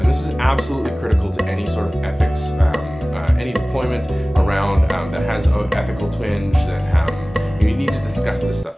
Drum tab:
HH |x-x-x-x-x-x-x-x-|x-x-x-x-x-x-x-x-|x-x-x-x-x-x-x-x-|x-x-x-x-x-x-x-x-|
SD |----r-----r-----|----r-----r-----|----r-----r-----|----r-r---r-----|
BD |o--o----o-------|o--o----o-------|o--o----o-------|o--o----o-------|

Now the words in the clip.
And this is absolutely critical to any sort of ethics, um, uh, any deployment around um, that has an ethical twinge, that um, you need to discuss this stuff.